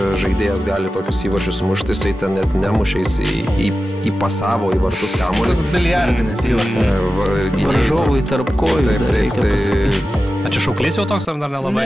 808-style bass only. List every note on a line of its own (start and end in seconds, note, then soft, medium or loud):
0.04 0.13 G1 loud
0.14 0.24 G1 loud
0.25 0.74 D2 loud
1.08 1.61 A#1 loud
1.60 1.79 G2 loud
1.80 2.00 D2 loud
2.43 2.63 G1 loud
2.64 2.74 G2 loud
2.75 2.97 G1 loud
2.96 3.05 G2 loud
3.05 3.39 G1 loud
3.37 3.47 A#2 loud
3.47 4.68 G2 loud
4.72 4.92 D2 loud
5.14 5.44 A#1 loud
5.46 5.68 D2 loud
5.66 5.76 A#1 loud
5.76 5.96 G1 loud
5.97 6.08 G1 loud
6.08 6.30 G1 loud
6.29 6.38 A#2 loud
6.39 6.59 G1 loud
6.80 7.71 G1 loud
7.75 7.97 A#1 loud
7.96 8.05 G2 loud
8.05 8.25 G1 loud
8.47 8.78 D2 loud
8.79 9.01 G1 loud
9.00 9.09 A#1 loud
9.10 9.30 G1 loud
9.30 9.41 G2 loud
9.41 9.64 G1 loud
9.62 9.72 G2 loud
9.72 10.05 G1 loud
10.04 10.13 A#2 loud
10.14 11.25 G2 loud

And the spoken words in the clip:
žaidėjas gali tokius įvarčius mušti, jisai ten net nemušiais į, į, į pasavo į vartus kamuolį. Biliardinis įvartis. Mm, Varžovui tarp kojų, taip, taip, reikia tai, pasakyti. A čia šauklys jau toks ar dar nelabai?